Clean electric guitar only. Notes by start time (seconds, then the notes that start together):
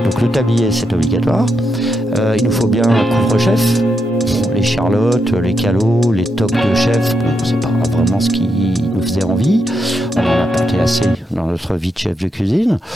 Already playing: A#2 F4 G#4 C5
2.90 A#2 C#4
2.94 F4 G#4
2.98 C5
6.52 A#2 C#4
6.57 F#4 A#4
6.61 C#5
10.17 A#2 C#4
10.21 F#4 A#4 C#5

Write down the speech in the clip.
Donc le tablier c'est obligatoire. Euh, il nous faut bien un couvre-chef. Bon, les charlottes, les calots, les toques de chef, bon, c'est pas vraiment ce qui nous faisait envie. On en a porté assez dans notre vie de chef de cuisine.